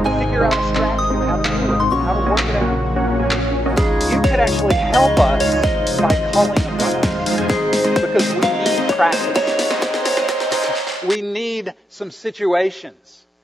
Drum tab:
HH |----------------|----------------|x-oxx-oxx-oxx-ox|x-oxx-oxx-oxx-ox|
CP |----x-x-----x---|----x-------x---|----------------|----------------|
SD |----------------|----------------|o---o---o---o---|o---o---o---o---|
BD |----------------|----------------|o---o---o---o---|o---o---o---o---|

HH |x-oxx-oxx-oxx-ox|x-oxx-oxx-ox----|
CP |----------------|----------------|
SD |o-o-o-o-o-o-o-o-|oooooooooooooo-o|
BD |o---o---o---o---|o---o---o-------|